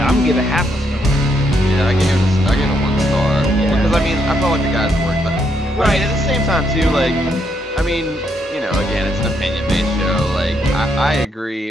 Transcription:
0.07 fingered electric bass B1, distorted electric guitar B2 B3, kick, crash
0.56 fingered electric bass C#1, distorted electric guitar C#2, crash
1.03 fingered electric bass C#1, distorted electric guitar C#2 C#3, kick, crash
1.52 fingered electric bass F#1, distorted electric guitar F#2 F#3, kick, crash
2.00 snare, crash
2.46 fingered electric bass C#1, distorted electric guitar C#2 C#3, kick, crash
2.98 lead electric guitar C#5, snare
3.43 fingered electric bass G#1, distorted electric guitar G#2 G#3, mid tom
3.69 floor tom
3.91 fingered electric bass C#1, distorted electric guitar C#2 C#3, lead electric guitar E5, kick, crash
4.41 crash
4.87 fingered electric bass E1, distorted electric guitar E2 E3, kick, crash
5.37 fingered electric bass C#1, distorted electric guitar C#2, lead electric guitar F#5, crash
5.83 fingered electric bass C#1, distorted electric guitar C#2 C#3, lead electric guitar E5, kick, crash
5.87 snare
6.34 crash
6.79 fingered electric bass E1, distorted electric guitar E2 E3, kick, crash
7.28 lead electric guitar B4, crash
7.78 kick, crash
8.24 lead electric guitar C#5, crash
8.71 fingered electric bass G1, distorted electric guitar G2 G3, lead electric guitar C#5, kick, crash
9.21 fingered electric bass C#1, distorted electric guitar C#2, crash
9.68 fingered electric bass G#1, distorted electric guitar G#2 G#3, kick, snare, crash
10.14 fingered electric bass C#1, distorted electric guitar C#2, crash
10.63 fingered electric bass C#2, distorted electric guitar C#3 C#4, lead electric guitar C#5, kick
10.67 crash
11.14 crash

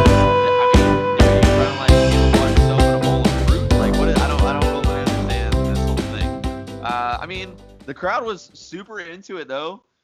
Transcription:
Already playing: harmonica B4
0.05 upright bass G1, upright piano G2 B3 D4 G4 B4 D5, clean electric guitar G3 B3 D4 G4, kick, snare, crash
0.73 upright bass G1, clean electric guitar G3 B3 D4 G4, upright piano B3 D4 G4 B4 D5, kick, snare
1.19 upright bass G1, clean electric guitar G3 B3 D4 G4, upright piano B3 D4 G4 B4 D5, kick, snare
1.42 upright bass G1, clean electric guitar G3 B3 D4 G4, upright piano B3 D4 G4 B4 D5, kick, snare, crash
1.88 upright bass C2, upright piano C3 C4 E4 G4 C5, kick, crash, tambourine
2.11 upright piano C4 E4 G4 A4, closed hi-hat, tambourine
2.33 upright bass G1, clean electric guitar G3 C4 E4 G4, upright piano C4 E4 G4 C5, snare, closed hi-hat, tambourine
2.47 snare
2.55 upright bass C3, upright piano C4 E4 G4 A4, kick, closed hi-hat, tambourine
2.78 upright piano C4 E4 G4 C5, kick, closed hi-hat, tambourine
3.01 upright bass C2, upright piano C4 E4 G4 B4, closed hi-hat, tambourine
3.25 upright bass C2, clean electric guitar G3 C4 E4 G4, upright piano B4 D5, snare, closed hi-hat, tambourine
3.37 snare
3.47 upright bass F#1, upright piano A4 C5, kick, closed hi-hat, tambourine
3.70 upright bass G1, upright piano G2 B3 D4 G4 B4, kick, closed hi-hat, tambourine
3.83 closed hi-hat
3.93 upright piano B3 D4 G4 D5, closed hi-hat, tambourine
4.15 upright bass D2, clean electric guitar G3 B3 D4 G4, upright piano B3 D4 G4 B4, snare, closed hi-hat, tambourine
4.29 snare
4.39 upright bass G2, upright piano B3 D4 G4 B4, clean electric guitar B4, kick, closed hi-hat, tambourine
4.61 upright piano B3 D4 G4 B4, clean electric guitar A4, kick, closed hi-hat, tambourine
4.74 muted upright bass stroke
4.84 upright bass G1, upright piano B3 D4 G4 B4 F5, clean electric guitar G4, kick, closed hi-hat, tambourine
5.06 upright bass G1, clean electric guitar G3 B3 D4 G4, upright piano D5 G5, snare, closed hi-hat, tambourine
5.29 upright bass B1, upright piano G4 B4 G5, closed hi-hat, tambourine
5.52 upright bass C2, upright piano C3 C4 E4 G4 C5, kick, closed hi-hat, tambourine
5.64 closed hi-hat
5.75 upright piano C4 E4 G4 A4, closed hi-hat, tambourine
5.87 closed hi-hat
5.97 clean electric guitar G3 C4 E4 G4, upright piano C4 E4 G4 C5, snare, closed hi-hat, tambourine
6.21 upright piano C4 E4 G4 C5, kick, closed hi-hat, tambourine
6.33 upright bass G2
6.44 upright piano C4 E4 G4 C5, kick, closed hi-hat, tambourine
6.67 upright bass G1, upright piano C4 E4 G4 B4, closed hi-hat, tambourine
6.89 upright bass G1, clean electric guitar G3 C4 E4 G4, upright piano B4 D5, snare, closed hi-hat, tambourine
7.12 upright bass F#1, upright piano A4 C5, kick, closed hi-hat, tambourine
7.34 upright bass G1, upright piano G2 B3 D4 G4 B4, kick, closed hi-hat, tambourine
7.46 closed hi-hat
7.58 upright piano B3 D4 G4 B4, closed hi-hat, tambourine
7.69 closed hi-hat
7.80 upright bass D2, clean electric guitar G3 B3 D4 G4, upright piano B3 D4 G4 D5, snare, closed hi-hat, tambourine
8.03 upright bass G2, upright piano B3 D4 G4 B4, kick, closed hi-hat, tambourine
8.26 upright piano B3 D4 G4 D5, kick, snare, tambourine
8.37 upright bass G1
8.48 upright bass G1, upright piano B3 D4 G4 A4, snare, tambourine
8.60 upright bass B1, snare
8.71 upright bass A1, clean electric guitar G3 B3 D4 G4, upright piano B3 D4 G4 B4, snare, tambourine
8.83 snare
8.94 upright bass F#1, upright piano B3 D4 G4 B4, snare, tambourine
9.06 snare

